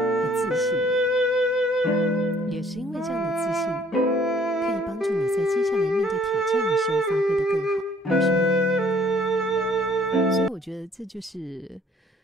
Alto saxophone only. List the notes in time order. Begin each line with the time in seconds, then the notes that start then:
Already playing: A4
0.50 B4
2.94 E4
3.98 E4
5.01 G4
6.03 A4
7.07 G4
8.11 B4
8.78 A4